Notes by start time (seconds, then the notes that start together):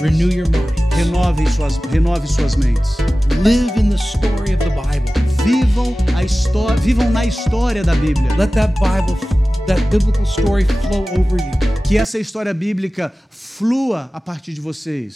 Already playing: B3 F#4 A4 C#5
0.00 F#5
0.08 A1, kick
0.22 closed hi-hat
0.28 E5, open hi-hat
0.45 A1, kick, closed hi-hat
0.54 D4 G4 B4, snare
0.68 B5, cross-stick, closed hi-hat
0.77 A1 A5, open hi-hat
0.91 D4 G4 B4 A5, closed hi-hat
1.14 A1 A5, closed hi-hat
1.23 kick, open hi-hat
1.37 A5, closed hi-hat
1.46 G1, snare
1.60 A5, closed hi-hat
1.69 G4, open hi-hat, high conga
1.84 cross-stick, closed hi-hat, high conga
1.92 G1, kick
2.00 D5
2.07 closed hi-hat
2.16 open hi-hat
2.30 G1, closed hi-hat
2.39 snare
2.52 A5, kick, cross-stick, closed hi-hat
2.62 G1, open hi-hat
2.76 cross-stick, closed hi-hat
2.99 G1 E4 A4 B4, closed hi-hat
3.08 kick, open hi-hat, high conga
3.22 closed hi-hat
3.31 D1 D5, snare
3.45 E5, closed hi-hat, high conga
3.54 open hi-hat
3.68 F#5, closed hi-hat
3.77 F#1 F#4, kick
3.91 closed hi-hat
4.00 F#5, open hi-hat
4.14 F#1, kick, closed hi-hat
4.23 E4 A4 C#5, snare
4.37 cross-stick, closed hi-hat
4.46 F#1, open hi-hat
4.53 C#5
4.60 E4 A4 C#5 E5 F#5, cross-stick, closed hi-hat
4.70 E5
4.84 F#1, closed hi-hat
4.93 open hi-hat
5.07 F#5, closed hi-hat
5.16 C#2, snare
5.30 closed hi-hat
5.39 E4 A4 B4 A5, open hi-hat, high conga
5.53 A5, cross-stick, closed hi-hat, high conga
5.62 B1 B3, kick, crash
5.76 closed hi-hat
5.85 open hi-hat
5.99 B1, closed hi-hat
6.08 snare
6.22 kick, cross-stick, closed hi-hat
6.31 B1, open hi-hat
6.45 cross-stick, closed hi-hat
6.68 B1 D4 A4 C#5, closed hi-hat
6.77 kick, open hi-hat, high conga
6.91 closed hi-hat
7.00 A1 D5, snare
7.15 E5, closed hi-hat, high conga
7.23 A4, open hi-hat
7.38 F#5, closed hi-hat
7.46 A1, kick
7.61 closed hi-hat
7.70 open hi-hat
7.84 A1, kick, closed hi-hat
7.90 D4 G4 B4 E5, snare
8.07 B5, cross-stick, closed hi-hat
8.16 A1 A5, open hi-hat
8.30 D4 G4 B4 A5, closed hi-hat
8.53 A1 A5, closed hi-hat
8.62 kick, open hi-hat
8.76 A5, closed hi-hat
8.85 G1, snare
8.99 A5, closed hi-hat
9.08 G4, open hi-hat, high conga
9.22 cross-stick, closed hi-hat, high conga
9.29 G1 D5, kick
9.45 closed hi-hat
9.54 open hi-hat
9.68 G1, closed hi-hat
9.77 snare
9.91 kick, cross-stick, closed hi-hat
9.97 G1 A5, open hi-hat
10.14 cross-stick, closed hi-hat
10.37 G1 E4 A4 B4, closed hi-hat
10.46 kick, open hi-hat, high conga
10.61 closed hi-hat
10.69 D1 D5, snare
10.84 E5, closed hi-hat, high conga
10.92 open hi-hat
11.07 F#5, closed hi-hat
11.16 F#1 F#4, kick
11.30 closed hi-hat
11.39 F#5, open hi-hat
11.50 F#1 C#5, kick, closed hi-hat
11.62 E4 A4 C#5, snare
11.76 cross-stick, closed hi-hat
11.85 F#1, open hi-hat
11.99 E4 A4 C#5 E5, closed hi-hat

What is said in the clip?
renew your minds. Renove suas, renove suas mentes. Live in the story of the Bible. Vivam, a histó- vivam na história da Bíblia. Let that Bible, that biblical story flow over you Que essa história bíblica flua a partir de vocês.